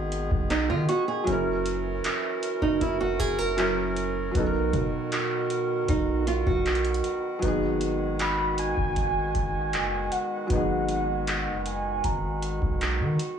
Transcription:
Already playing: 808-style bass G#1, woodwind section D#3 G#3 B3 G#4, felt piano F#3 B3 D#4 G#4, downlifter
0.12 closed hi-hat
0.31 808-style bass B1, kick
0.50 nylon-string guitar D#4, clap, closed hi-hat
0.70 808-style bass D#3, nylon-string guitar F4
0.89 nylon-string guitar F#4, celesta C#6, closed hi-hat
1.08 nylon-string guitar G#4
1.24 808-style bass F#1, woodwind section E3 C#4 F#4 A#4, felt piano F#3 C#4, kick, closed hi-hat
1.29 felt piano E4 A#4
1.66 closed hi-hat
2.04 clap, closed hi-hat
2.43 closed hi-hat
2.62 808-style bass F#1, nylon-string guitar D#4, kick
2.81 808-style bass F#1, nylon-string guitar E4, kick, closed hi-hat
3.01 nylon-string guitar F#4
3.20 808-style bass F#1, nylon-string guitar G#4, kick, closed hi-hat
3.39 nylon-string guitar A#4
3.57 felt piano F#3 C#4 E4, clap, closed hi-hat
3.61 felt piano A#4
3.97 closed hi-hat
4.31 808-style bass B1, felt piano F#3 B3, kick, closed hi-hat
4.36 woodwind section D#3 B3, felt piano D#4
4.40 felt piano A4
4.46 felt piano A#4
4.73 808-style bass B2, kick, closed hi-hat
5.12 clap, closed hi-hat
5.50 closed hi-hat
5.88 808-style bass B1, nylon-string guitar D#4, kick, closed hi-hat
6.27 nylon-string guitar F4, closed hi-hat
6.47 808-style bass B1, nylon-string guitar F#4, kick
6.66 clap, closed hi-hat
6.75 closed hi-hat
6.85 closed hi-hat
6.94 closed hi-hat
7.04 closed hi-hat
7.39 808-style bass G#1, felt piano F#3 B3, kick, closed hi-hat
7.43 woodwind section G#3, felt piano D#4
7.47 felt piano G#4
7.81 closed hi-hat
8.19 celesta G#5, soft synth lead B5, clap, closed hi-hat
8.43 celesta B5
8.58 soft synth lead G#5, closed hi-hat
8.77 808-style bass G#1, kick
8.96 808-style bass G#1, kick, closed hi-hat
9.35 808-style bass G#1, kick, closed hi-hat
9.73 808-style bass F#1, clap, closed hi-hat
10.12 soft synth lead F#5, closed hi-hat
10.47 808-style bass G#1, felt piano F#3 B3, kick, closed hi-hat
10.51 felt piano D#4, soft synth lead F#5
10.55 felt piano G#4
10.89 closed hi-hat
11.27 clap, closed hi-hat
11.47 808-style bass F#1
11.66 soft synth lead G#5, closed hi-hat
12.04 808-style bass G#1, celesta A#5, kick, closed hi-hat
12.42 closed hi-hat
12.62 808-style bass B1, kick
12.81 clap, closed hi-hat
13.00 808-style bass D#3
13.19 closed hi-hat

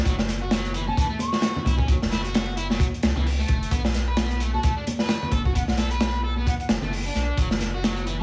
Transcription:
0.05 sub bass F#1, distorted electric guitar F#3, kick, closed hi-hat
0.19 snare
0.29 snare, closed hi-hat
0.41 distorted electric guitar F#4
0.51 distorted electric guitar F#3, snare, closed hi-hat
0.65 closed hi-hat
0.74 distorted electric guitar E3, closed hi-hat
0.87 distorted electric guitar C#4, flute A5, high conga
0.97 distorted electric guitar E3, flute A5, kick, closed hi-hat
1.10 distorted electric guitar A3
1.19 flute C#6, closed hi-hat, high conga
1.33 distorted electric guitar F#4, snare
1.42 snare, closed hi-hat
1.56 low conga
1.65 sub bass C#2, distorted electric guitar E4, kick, closed hi-hat, high conga
1.78 distorted electric guitar C#4, kick
1.88 distorted electric guitar F#3, kick, closed hi-hat
2.02 sub bass F#1, snare
2.11 distorted electric guitar E4, snare, closed hi-hat
2.24 distorted electric guitar F#4, closed hi-hat
2.34 snare, closed hi-hat
2.57 distorted electric guitar E4, closed hi-hat
2.70 distorted electric guitar F#3, snare, high conga
2.80 distorted electric guitar F#3, kick, closed hi-hat
2.94 closed hi-hat
3.03 sub bass C#2, snare, closed hi-hat
3.15 sub bass C#2, distorted electric guitar E3, low conga
3.27 open hi-hat
3.39 distorted electric guitar A3
3.48 sub bass F#1, kick, closed hi-hat
3.63 closed hi-hat
3.71 sub bass B1, distorted electric guitar B3, kick, closed hi-hat
3.85 snare
3.94 snare, closed hi-hat
4.08 distorted electric guitar B4
4.17 distorted electric guitar B3, snare, closed hi-hat
4.31 closed hi-hat
4.40 distorted electric guitar A3, closed hi-hat
4.54 distorted electric guitar F#4, flute A5, high conga
4.63 distorted electric guitar A3, flute A5, kick, closed hi-hat
4.77 distorted electric guitar D4
4.87 closed hi-hat, high conga
4.99 distorted electric guitar B4, snare
5.09 snare, closed hi-hat
5.23 low conga
5.32 sub bass F#1, distorted electric guitar A4, kick, closed hi-hat, high conga
5.45 distorted electric guitar F#4, kick
5.55 distorted electric guitar B3, flute F#5, kick, closed hi-hat
5.68 sub bass B1, flute F#5, snare
5.77 distorted electric guitar A4, snare, closed hi-hat
5.91 distorted electric guitar B4, closed hi-hat
6.00 snare, closed hi-hat
6.24 distorted electric guitar A4
6.36 distorted electric guitar B3, high conga
6.47 distorted electric guitar B3, flute F#5, kick, closed hi-hat
6.60 flute F#5, closed hi-hat
6.69 sub bass F#1, snare, closed hi-hat
6.82 sub bass F#1, distorted electric guitar A3, low conga
6.93 open hi-hat
7.06 distorted electric guitar D4
7.15 sub bass B1, snare, closed hi-hat
7.37 sub bass F#1, distorted electric guitar F#3, kick, closed hi-hat
7.51 snare
7.60 snare, closed hi-hat
7.74 distorted electric guitar F#4
7.84 distorted electric guitar F#3, snare, closed hi-hat
7.96 closed hi-hat
8.07 distorted electric guitar E3, closed hi-hat

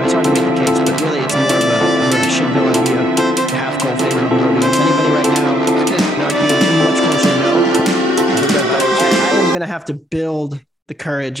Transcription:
Already playing: wobble bass C2, string section D3 F3 C4 E5, riser
0.05 tine electric piano C4 E4 F4 A4
0.24 tine electric piano C4 E4 F4 A4, closed hi-hat
0.36 closed hi-hat
0.56 wobble bass D2
0.67 tine electric piano C4 E4 F4 A4, closed hi-hat
0.86 closed hi-hat
0.98 wobble bass D2, closed hi-hat
1.29 harmonica D5, closed hi-hat
1.49 tine electric piano C4 E4 F4 A4, closed hi-hat
1.61 wobble bass D2, closed hi-hat
1.81 tine electric piano C4 E4 F4 A4
2.12 harmonica A4, closed hi-hat
2.23 wobble bass D2, closed hi-hat
2.55 tine electric piano C4 E4 F4 A4
2.74 tine electric piano C4 E4 F4 A4, closed hi-hat
2.86 closed hi-hat
3.17 tine electric piano C4 E4 F4 A4, harmonica C5, closed hi-hat
3.37 harmonica C5, closed hi-hat
3.48 wobble bass D2, closed hi-hat
3.80 closed hi-hat
3.99 tine electric piano C4 E4 F4 A4, closed hi-hat
4.11 wobble bass D2, closed hi-hat
4.31 wobble bass D2, tine electric piano C4 E4 F4 A4
4.62 harmonica C5, closed hi-hat
4.73 wobble bass D2, closed hi-hat
5.05 tine electric piano C4 E4 F4 A4
5.24 wobble bass D2, tine electric piano C4 E4 F4 A4, closed hi-hat
5.36 closed hi-hat
5.56 wobble bass D2
5.67 tine electric piano C4 E4 F4 A4, closed hi-hat
5.87 wobble bass C2, closed hi-hat
5.99 wobble bass D2, string section G4, snare, closed hi-hat
6.30 harmonica D5, closed hi-hat
6.49 tine electric piano C4 E4 F4 A4, closed hi-hat
6.61 wobble bass D2, snare, closed hi-hat
6.80 tine electric piano C4 E4 F4 A4
7.12 closed hi-hat
7.23 wobble bass D2, harmonica D5, snare, closed hi-hat
7.43 harmonica D5
7.55 tine electric piano C4 E4 F4 A4
7.75 tine electric piano C4 E4 F4 A4, closed hi-hat
7.86 snare, closed hi-hat
8.17 tine electric piano C4 E4 F4 A4, closed hi-hat
8.37 closed hi-hat
8.43 closed hi-hat
8.49 wobble bass D2, snare, closed hi-hat
8.59 closed hi-hat
8.80 harmonica C5, closed hi-hat
9.00 tine electric piano C4 E4 F4 A4, closed hi-hat
9.11 wobble bass D2, snare, closed hi-hat
9.31 tine electric piano C4 E4 F4 A4

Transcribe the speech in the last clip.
It's hard to make the case, but really, it's more of a of a should Villa be a half goal favorite on the road against anybody right now? I'd argue much closer no. Um, what about Dulwich I, I, I am going to have to build the courage